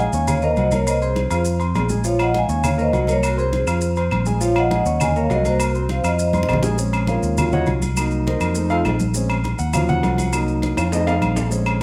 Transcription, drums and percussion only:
0.13 high conga soft
0.13 maracas medium
0.28 high conga soft
0.28 low conga medium
0.28 low agogo loud
0.28 maracas medium
0.42 high conga soft
0.42 maracas soft
0.56 high conga medium
0.56 low agogo medium
0.56 maracas soft
0.71 high conga medium
0.71 low agogo medium
0.71 maracas medium
0.87 high conga soft
0.87 low agogo loud
0.87 maracas loud
1.02 high conga soft
1.02 maracas soft
1.16 high conga loud
1.16 low agogo medium
1.16 maracas soft
1.31 high conga soft
1.31 low agogo loud
1.31 maracas medium
1.45 high conga soft
1.45 maracas medium
1.60 high conga soft
1.60 low agogo medium
1.60 maracas soft
1.75 high conga medium
1.75 low timbale medium
1.75 low agogo loud
1.75 maracas soft
1.89 high conga medium
1.89 maracas medium
2.04 high conga soft
2.04 maracas loud
2.19 high conga soft
2.19 low agogo loud
2.19 claves medium
2.19 maracas soft
2.34 high conga medium
2.34 low agogo medium
2.34 maracas soft
2.49 high conga soft
2.49 maracas medium
2.64 high conga soft
2.64 low conga medium
2.64 low agogo loud
2.64 claves medium
2.64 maracas medium
2.79 high conga soft
2.79 maracas soft
2.93 high conga medium
2.93 low agogo medium
2.93 maracas soft
3.07 high conga medium
3.07 low agogo medium
3.07 maracas medium
3.23 high conga soft
3.23 low agogo loud
3.23 claves medium
3.23 maracas medium
3.38 high conga soft
3.38 maracas soft
3.53 high conga medium
3.53 low agogo medium
3.53 maracas soft
3.67 high conga soft
3.67 low agogo loud
3.67 claves medium
3.67 maracas medium
3.81 high conga soft
3.81 maracas medium
3.96 high conga soft
3.96 low agogo loud
3.96 maracas soft
4.11 high conga medium
4.11 low agogo loud
4.11 claves medium
4.11 maracas soft
4.26 high conga medium
4.26 maracas medium
4.41 maracas medium
4.56 high conga soft
4.56 low agogo loud
4.56 claves medium
4.56 maracas soft
4.71 high conga medium
4.71 low agogo medium
4.71 maracas soft
4.86 high conga soft
4.86 maracas medium
5.00 high conga soft
5.00 low conga medium
5.00 low agogo loud
5.00 claves medium
5.00 maracas medium
5.16 high conga soft
5.16 maracas soft
5.30 high conga medium
5.30 low timbale medium
5.30 low agogo medium
5.30 maracas soft
5.45 high conga medium
5.45 low agogo medium
5.45 maracas medium
5.60 high conga soft
5.60 low agogo loud
5.60 claves medium
5.60 maracas loud
5.75 high conga soft
5.75 maracas soft
5.89 high conga medium
5.89 low agogo medium
5.89 maracas soft
6.04 high conga soft
6.04 low agogo loud
6.04 claves medium
6.04 maracas medium
6.19 high conga soft
6.19 maracas medium
6.33 high conga loud
6.33 low agogo medium
6.33 maracas soft
6.43 high conga medium
6.49 low timbale medium
6.49 low agogo loud
6.49 claves medium
6.49 maracas soft
6.53 low conga loud
6.63 low conga medium
6.63 maracas medium
6.78 high conga soft
6.78 maracas loud
6.93 high conga soft
6.93 low agogo loud
6.93 claves medium
6.93 maracas soft
7.07 high conga medium
7.07 low agogo medium
7.07 maracas soft
7.23 high conga soft
7.23 maracas medium
7.37 high conga soft
7.37 low conga medium
7.37 low agogo loud
7.37 claves medium
7.37 maracas medium
7.52 high conga soft
7.52 low conga medium
7.52 maracas soft
7.66 high conga loud
7.66 low agogo medium
7.66 maracas soft
7.82 high conga medium
7.82 low agogo medium
7.82 maracas medium
7.96 high conga soft
7.96 low agogo loud
7.96 claves medium
7.96 maracas loud
8.11 high conga soft
8.11 maracas soft
8.26 high conga medium
8.26 low agogo medium
8.26 maracas soft
8.41 high conga soft
8.41 low agogo loud
8.41 claves medium
8.41 maracas medium
8.55 high conga soft
8.55 maracas medium
8.70 low agogo loud
8.70 maracas soft
8.85 high conga medium
8.85 low timbale medium
8.85 low agogo loud
8.85 claves medium
8.85 maracas soft
9.00 high conga medium
9.00 maracas medium
9.14 high conga soft
9.14 maracas loud
9.29 high conga soft
9.29 low agogo loud
9.29 claves medium
9.29 maracas soft
9.44 high conga medium
9.44 low agogo medium
9.44 maracas soft
9.59 high conga soft
9.59 maracas medium
9.73 high conga soft
9.73 low conga medium
9.73 low agogo loud
9.73 claves medium
9.73 maracas medium
9.88 high conga soft
9.88 low conga medium
9.88 maracas soft
10.03 high conga loud
10.03 low timbale medium
10.03 low agogo medium
10.03 maracas soft
10.18 high conga medium
10.18 low agogo medium
10.18 maracas medium
10.33 high conga soft
10.33 low agogo loud
10.33 claves medium
10.33 maracas medium
10.48 high conga soft
10.48 maracas soft
10.62 high conga medium
10.62 low agogo medium
10.62 maracas soft
10.77 high conga soft
10.77 high timbale medium
10.77 low agogo loud
10.77 claves medium
10.77 maracas medium
10.92 low timbale medium
10.92 maracas medium
11.07 high conga soft
11.07 low timbale loud
11.07 low agogo medium
11.07 maracas soft
11.22 high conga medium
11.22 low agogo loud
11.22 claves medium
11.22 maracas soft
11.36 high conga medium
11.36 low timbale loud
11.36 maracas medium
11.51 high conga soft
11.51 maracas medium
11.66 high conga soft
11.66 low agogo loud
11.66 claves medium
11.66 maracas soft

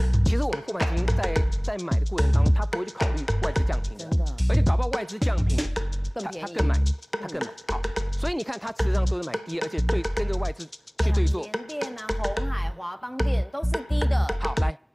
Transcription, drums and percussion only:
0.13 mid tom loud
0.13 shaker medium
0.26 kick loud
0.26 shaker medium
0.42 shaker soft
0.53 finger snap medium
0.53 cross-stick loud
0.68 shaker medium
0.81 finger snap medium
0.81 kick loud
0.81 cross-stick loud
0.81 clap medium
0.81 shaker medium
0.97 shaker soft
1.08 finger snap medium
1.08 cross-stick loud
1.08 mid tom medium
1.08 shaker medium
1.23 finger snap medium
1.23 cross-stick medium
1.23 shaker medium
1.36 finger snap medium
1.36 kick loud
1.36 cross-stick loud
1.36 shaker medium
1.52 shaker medium
1.64 shaker medium
1.79 shaker medium
1.91 kick loud
1.91 shaker medium
2.06 shaker soft
2.18 finger snap medium
2.18 cross-stick loud
2.18 open hi-hat medium
2.18 shaker medium
2.34 mid tom medium
2.34 shaker medium
2.46 kick loud
2.46 shaker medium
2.62 shaker soft
2.73 finger snap medium
2.73 cross-stick loud
2.88 shaker medium
3.01 finger snap medium
3.01 kick loud
3.01 cross-stick loud
3.01 clap medium
3.01 shaker medium
3.17 shaker soft
3.28 finger snap medium
3.28 cross-stick loud
3.28 mid tom medium
3.28 shaker medium
3.43 finger snap medium
3.43 cross-stick medium
3.43 shaker medium
3.56 finger snap medium
3.56 kick loud
3.56 cross-stick loud
3.56 shaker medium
3.72 shaker medium
3.84 shaker medium
3.99 shaker medium
4.12 kick loud
4.12 shaker medium
4.26 shaker soft
4.38 open hi-hat medium
4.38 shaker medium
4.54 mid tom medium
4.54 shaker medium
4.66 kick loud
4.66 shaker medium
4.82 shaker soft
4.93 finger snap medium
4.93 cross-stick loud
4.93 shaker medium
5.09 shaker medium
5.21 kick loud
5.21 snare medium
5.21 shaker medium
5.38 mid tom medium
5.38 shaker soft
5.50 open hi-hat medium
5.50 shaker medium
5.58 snare loud
5.64 shaker medium
5.76 finger snap medium
5.76 cross-stick medium
5.76 shaker medium
5.93 shaker medium
6.05 shaker medium
6.19 shaker medium
6.32 shaker medium
6.47 shaker soft
6.59 finger snap medium
6.59 cross-stick loud
6.59 shaker medium
6.74 shaker medium
6.86 shaker medium
7.02 shaker soft
7.13 finger snap medium
7.13 cross-stick loud
7.29 shaker medium
7.41 finger snap medium
7.41 cross-stick medium
7.41 shaker medium
7.58 shaker soft
7.69 finger snap medium
7.69 cross-stick medium
7.69 shaker medium
7.84 finger snap medium
7.84 cross-stick medium
7.84 shaker medium
7.96 finger snap medium
7.96 cross-stick loud
7.96 shaker medium
8.13 shaker medium
8.25 shaker soft
8.40 shaker medium
8.53 shaker medium
8.67 shaker soft
8.79 finger snap medium
8.79 cross-stick medium
8.79 shaker medium
8.94 shaker medium
9.07 shaker medium
9.23 shaker soft
9.34 finger snap medium
9.34 cross-stick loud
9.49 shaker medium
9.61 finger snap medium
9.61 cross-stick medium
9.61 shaker medium
9.78 shaker soft
9.89 finger snap medium
9.89 cross-stick loud
9.89 shaker medium
10.04 finger snap medium
10.04 cross-stick medium
10.04 shaker medium
10.17 finger snap medium
10.17 cross-stick medium
10.17 shaker medium
10.33 shaker medium
10.45 shaker medium
10.60 shaker medium
10.73 shaker medium
10.87 shaker soft
10.99 finger snap medium
10.99 cross-stick loud
10.99 shaker medium
11.14 shaker medium
11.27 shaker medium
11.43 shaker soft
11.54 finger snap medium
11.54 cross-stick loud
11.69 shaker medium
11.81 finger snap medium
11.81 cross-stick medium
11.81 shaker medium
11.98 shaker soft
12.09 finger snap medium
12.09 cross-stick loud
12.09 shaker medium
12.24 finger snap medium
12.24 cross-stick medium
12.24 shaker medium
12.37 finger snap medium
12.37 cross-stick medium
13.20 finger snap medium
13.20 cross-stick loud
13.74 finger snap medium
13.74 cross-stick loud
14.02 finger snap medium
14.02 cross-stick medium
14.29 finger snap medium
14.29 cross-stick medium
14.45 finger snap medium
14.45 cross-stick medium
14.57 finger snap medium
14.57 kick loud
14.57 cross-stick medium
14.57 shaker medium

